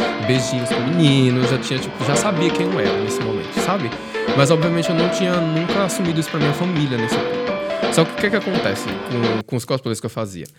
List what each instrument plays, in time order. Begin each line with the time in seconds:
Already playing: steel-string acoustic guitar D3
0.00 upright bass D2, steel-string acoustic guitar G3 B3 F4, clean electric guitar F5, snare, ride
0.22 steel-string acoustic guitar B3 F4, clean electric guitar E5, muted upright bass stroke, ride
0.35 upright bass C2, steel-string acoustic guitar C3, kick, ride
0.58 muted upright bass stroke, ride
0.71 upright bass A1, steel-string acoustic guitar E3 A#3 C4 E4, snare, ride
0.93 muted upright bass stroke, ride
1.07 upright bass A#1, steel-string acoustic guitar E3, kick, ride
1.29 muted upright bass stroke, ride
1.42 upright bass F1, steel-string acoustic guitar F3, snare, ride
1.65 muted upright bass stroke, ride
1.77 upright bass G1, steel-string acoustic guitar G3, kick, ride
2.00 clean electric guitar F4 D5, muted upright bass stroke, ride
2.13 upright bass A1, steel-string acoustic guitar G3 B3 F4, clean electric guitar F4 D5, snare, ride
2.35 steel-string acoustic guitar B3 F4, clean electric guitar D4 A#4, muted upright bass stroke, ride
2.48 upright bass B1, steel-string acoustic guitar D3, clean electric guitar D4 A#4, kick, ride
2.71 clean electric guitar G4, muted upright bass stroke, ride
2.84 upright bass C2, steel-string acoustic guitar G3 B3 F4, snare, ride
3.07 steel-string acoustic guitar B3 F4, muted upright bass stroke, ride
3.21 upright bass D2, steel-string acoustic guitar G3, kick, ride
3.44 muted upright bass stroke, ride
3.56 upright bass E2, steel-string acoustic guitar G3 B3 F4, snare, ride
3.78 steel-string acoustic guitar B3 F4, muted upright bass stroke, ride
3.92 upright bass F2, steel-string acoustic guitar A2, kick, ride
4.14 clean electric guitar A4, muted upright bass stroke, ride
4.26 upright bass G2, steel-string acoustic guitar D3, clean electric guitar B4, snare, ride
4.50 ride
4.62 upright bass C2, steel-string acoustic guitar C3, clean electric guitar D5, kick, ride
4.84 clean electric guitar E5, muted upright bass stroke, ride
4.97 upright bass D2, steel-string acoustic guitar E3 A#3 C4 E4, clean electric guitar E5, snare, ride
5.20 muted upright bass stroke, ride
5.33 upright bass E2, steel-string acoustic guitar G2, kick, ride
5.55 muted upright bass stroke, ride
5.68 upright bass F2, steel-string acoustic guitar E3 A#3 C4 E4, snare, ride
5.92 steel-string acoustic guitar C4 E4, ride
6.05 upright bass G2, steel-string acoustic guitar G3, kick, ride
6.26 muted upright bass stroke, ride
6.40 upright bass E2, steel-string acoustic guitar G3 B3 F4, snare, ride
6.63 steel-string acoustic guitar B3 F4, muted upright bass stroke, ride
6.76 upright bass D2, steel-string acoustic guitar D3, kick, ride
6.98 clean electric guitar A4, muted upright bass stroke, ride
7.11 upright bass C2, steel-string acoustic guitar G3 B3 F4, clean electric guitar B4, snare, ride
7.33 steel-string acoustic guitar B3 F4, muted upright bass stroke, ride
7.47 upright bass B1, steel-string acoustic guitar G3, clean electric guitar D5, kick, ride
7.69 clean electric guitar E5, muted upright bass stroke, ride
7.82 upright bass G1, steel-string acoustic guitar G3 B3 F4, clean electric guitar D5, snare, ride
8.04 steel-string acoustic guitar B3 F4, muted upright bass stroke, ride
8.18 upright bass F1, steel-string acoustic guitar D3, kick, ride
8.40 muted upright bass stroke, ride
8.53 upright bass A1, steel-string acoustic guitar G3 B3 F4, snare, ride
8.74 steel-string acoustic guitar B3 F4, muted upright bass stroke, ride
8.87 upright bass G1, steel-string acoustic guitar G3, kick, ride
9.11 ride
9.23 upright bass A1, steel-string acoustic guitar G3 B3 F4, snare, ride